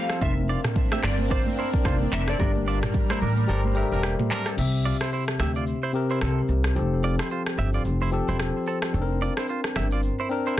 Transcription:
Already playing: F3 G3 A3 C4 F4 G4 A4 F5
0.10 C4 A4, cross-stick, shaker
0.20 F1 A#3 C4 D4 F4 A#4 C5 E5, kick, low conga, shaker
0.37 high conga
0.49 F4 D5, shaker
0.64 cross-stick, mid tom, shaker
0.75 kick, low conga, shaker
0.92 G4 E5, cross-stick, high conga
1.03 G1 F4 D5, cross-stick, clap, low conga, shaker
1.18 high conga, shaker
1.29 C4 D4 F4 A#4 C5 D5, kick, shaker
1.46 high conga
1.56 C4 D4 E4 A#4 C5, shaker
1.74 kick, shaker
1.85 F1 F4 C5, kick, cross-stick, shaker
2.02 high conga
2.12 F1 D4 A#4 E5, clap, high conga, shaker
2.28 C4 A4 D5, cross-stick, shaker
2.38 G1 G3 D4 G4 A4 A#4 D5, kick, low conga, shaker
2.46 A#4
2.56 high conga
2.68 F4 D5, shaker
2.83 cross-stick, mid tom, shaker
2.94 kick, low conga, shaker
3.10 E4 C5, cross-stick, high conga
3.21 A1 D4 A#4, low conga, shaker
3.37 high conga, shaker
3.47 G1 G3 D4 G4 A4 A#4 C5, shaker
3.65 high conga
3.75 G3 D4 G4 A4 A#4 E5, open hi-hat, shaker
3.83 A#4
3.92 E1 G3 D4 A#4, shaker
4.03 A#3 G4, cross-stick, shaker
4.19 mid tom, high conga
4.30 G3 C4 D4 A4 A#4, clap, high conga, low conga, shaker
4.46 C4 A4, cross-stick, shaker
4.57 C2 C3 C4 G4 E5, crash, shaker
4.85 F4 D5, shaker
5.01 E4 C5, cross-stick, shaker
5.11 E4 C5, shaker
5.28 cross-stick
5.39 D2 G4 E5, cross-stick, shaker
5.55 F4 D5, shaker
5.67 shaker
5.83 E4 C5
5.93 C3 C4 G4 A#4, shaker
6.10 E4 C5, shaker
6.21 C2 C4 A4, cross-stick, shaker
6.48 C2, shaker
6.64 cross-stick, shaker
6.75 F1 F3 C4 G4 A4, shaker
7.04 F4 D5, shaker
7.19 E4 C5, cross-stick, shaker
7.30 F4 C5, shaker
7.46 cross-stick
7.57 G1 G4 E5, shaker
7.73 F4 D5, shaker
7.85 F1, shaker
8.02 E4 C5
8.11 F3 C4 G4 A4, shaker
8.28 E1 E4 C5, shaker
8.40 cross-stick, shaker
8.66 C4 A4, shaker
8.82 cross-stick, shaker
8.93 F1 C4 D4 A4, shaker
9.02 A#4
9.22 F4 D5, shaker
9.37 E4 C5, cross-stick, shaker
9.48 F4 C5, shaker
9.64 cross-stick
9.75 G1 G4 E5, cross-stick, shaker
9.91 F4 D5, shaker
10.03 shaker
10.20 E4 C5
10.29 C4 D4 A#4, shaker
10.46 E4 C5, shaker

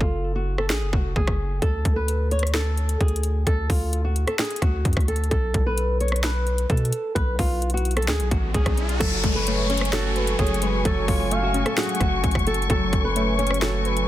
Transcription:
0.01 F#1 F4, kick
0.35 F#4
0.58 A4, cross-stick
0.70 A1 G#4, finger snap, snare
0.81 F#1
0.93 F1 F#4, kick
1.16 F#1 G#4, kick
1.27 F#1, kick, cross-stick
1.62 D2 A4, kick, closed hi-hat
1.85 D2, kick, closed hi-hat
1.96 B4
2.08 closed hi-hat
2.31 C#5, closed hi-hat
2.39 cross-stick, closed hi-hat
2.47 closed hi-hat
2.54 A4, finger snap, snare, closed hi-hat
2.77 closed hi-hat
2.89 closed hi-hat
3.01 D2 G#4, kick, closed hi-hat
3.08 closed hi-hat
3.16 closed hi-hat
3.23 closed hi-hat
3.47 D2 A4, kick, closed hi-hat
3.70 D2 F4, kick, open hi-hat
3.93 closed hi-hat
4.05 F#4
4.16 closed hi-hat
4.27 A4, cross-stick, closed hi-hat
4.39 G#4, finger snap, snare, closed hi-hat
4.45 closed hi-hat
4.50 closed hi-hat
4.56 closed hi-hat
4.62 D2 F#4, kick, cross-stick, closed hi-hat
4.85 F#2, kick, closed hi-hat
4.93 D2, kick, cross-stick, closed hi-hat
5.01 closed hi-hat
5.08 A4, closed hi-hat
5.16 closed hi-hat
5.24 closed hi-hat
5.31 B1 A4, kick, closed hi-hat
5.54 B1, kick, closed hi-hat
5.66 B4
5.78 closed hi-hat
6.01 C#5, closed hi-hat
6.08 cross-stick, closed hi-hat
6.16 closed hi-hat
6.24 B4, finger snap, snare, closed hi-hat
6.47 closed hi-hat
6.58 closed hi-hat
6.70 B2 A4, kick, closed hi-hat
6.77 closed hi-hat
6.85 closed hi-hat
6.92 closed hi-hat
7.15 B1 B4, kick, closed hi-hat, riser
7.39 B1 F4, kick, open hi-hat
7.62 closed hi-hat
7.70 closed hi-hat
7.74 F#4, closed hi-hat
7.85 closed hi-hat
7.91 closed hi-hat
7.97 A4, cross-stick, closed hi-hat
8.02 closed hi-hat
8.08 D2 G#4, finger snap, snare
8.20 B1, closed hi-hat
8.31 A1 F#4, kick, closed hi-hat
8.54 B1 G#4, kick, closed hi-hat
8.66 B1, kick, cross-stick, closed hi-hat
8.78 closed hi-hat
8.89 closed hi-hat
9.00 F#1 F#3 A4 G#5 C#6, kick, closed hi-hat, crash, downlifter
9.24 F#1 G#3, kick, closed hi-hat
9.35 B4
9.47 A3 C#5, closed hi-hat
9.70 C#4 C#5, closed hi-hat
9.77 cross-stick, closed hi-hat
9.85 closed hi-hat
9.93 F#4 A4, finger snap, snare, closed hi-hat
10.16 B4, closed hi-hat
10.27 closed hi-hat
10.39 F#1 G#4 C#5, kick, closed hi-hat
10.47 closed hi-hat
10.54 closed hi-hat
10.62 G#3 B4, closed hi-hat
10.85 F#1 F#3 A4 C#5, kick, closed hi-hat
11.08 F#1 G#3 F4, kick, open hi-hat
11.31 A3 F5, closed hi-hat
11.43 F#4
11.54 C#4, closed hi-hat
11.65 A4, cross-stick, closed hi-hat
11.77 F#4 G#4 F#5, finger snap, snare, closed hi-hat
11.83 closed hi-hat
11.89 closed hi-hat
11.95 closed hi-hat
12.00 F#1 F#4, kick, cross-stick, closed hi-hat
12.24 A1, kick, closed hi-hat
12.31 F#1, kick, cross-stick, closed hi-hat
12.39 closed hi-hat
12.47 A4, closed hi-hat
12.54 closed hi-hat
12.62 closed hi-hat
12.70 F#1 F#3 A4 G#5, kick, closed hi-hat
12.93 F#1, kick, closed hi-hat
13.04 B4
13.16 A3 C#5, closed hi-hat
13.38 C#4 C#5, closed hi-hat
13.47 cross-stick, closed hi-hat
13.54 closed hi-hat
13.62 F#4 A4, finger snap, snare, closed hi-hat
13.85 B4, closed hi-hat
13.97 closed hi-hat

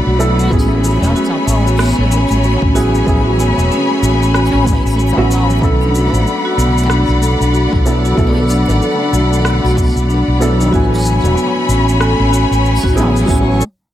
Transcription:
Already playing: F#3 A3 B3 E4 A4 D5 F#5 B5
0.07 B1 F#4
0.18 F#3 B3 E4 A4, cabasa
0.39 cabasa
0.49 A1 F#3 B3 C#4 E4 G#4 C#5 G#5, kick, cabasa
0.84 F#4, cabasa
1.02 E1 C#4, cabasa
1.16 F#4, cabasa
1.47 A1, cabasa
1.67 F#4, cabasa
1.79 B3, cross-stick, cabasa
1.99 A1
2.12 C#4, cabasa
2.30 A1, cabasa
2.43 F#4, cabasa
2.62 A1 C#4, kick
2.74 F#3 B3 E4 F#4 G#4, cabasa
2.95 cabasa
3.05 A1 F#3 B3 E4 G#4, kick, cabasa
3.26 F#4
3.39 B3, cabasa
3.58 E1, cabasa
3.71 C#4, cabasa
4.03 A1 F#4, cabasa
4.23 C#4, cabasa
4.34 F#4, cross-stick, cabasa
4.53 A1
4.66 kick, cabasa
4.85 A1 C#4, cabasa
4.98 F#4, cabasa
5.16 A1 F#3 B3 C#4 E4 F#4
5.31 F#4, cabasa
5.50 cabasa
5.60 B1 F#3 B3 E4 A4 D5 F#5, kick, cabasa
5.64 A4
5.81 D4
5.94 F#4, cabasa
6.13 A1, cabasa
6.27 cabasa
6.45 F#4
6.58 B1 B3, cabasa
6.78 cabasa
6.90 D4, cross-stick, cabasa
7.09 B1
7.22 A4, cabasa
7.41 B1 D4, cabasa
7.54 F#4, cabasa
7.73 B1, kick
7.85 F#3 B3 E4 A4, cabasa
8.05 F#4, cabasa
8.15 B1 F#3 B3 E4, kick, cabasa
8.19 A4
8.49 D4, cabasa
8.68 A1, cabasa
8.82 A4, cabasa
9.01 D4
9.13 B1 F#4, cabasa
9.33 cabasa
9.45 cross-stick, cabasa
9.64 B1 F#4
9.77 B3, kick, cabasa
9.96 B1, cabasa
10.09 D4, cabasa
10.28 B1
10.40 F#3 B3 E4 A4, cabasa
10.60 D4, cabasa
10.71 A1 F#3 A3 B3 E4 F#4 C#5 G#5 B5, kick, cabasa
10.75 G#5
11.05 cabasa
11.24 E1 F#4, cabasa
11.36 B3, cabasa
11.69 A1 C#4, cabasa
11.89 cabasa
12.00 A4, cross-stick, cabasa
12.20 A1 C#4
12.33 F#4, cabasa
12.51 A1, cabasa
12.65 cabasa
12.83 A1 F#4, kick
12.95 F#3 B3 E4 G#4, cabasa
13.17 cabasa
13.26 A1 F#3 B3 C#4 E4 C#6, kick, cabasa
13.30 G#5
13.60 A4, cabasa

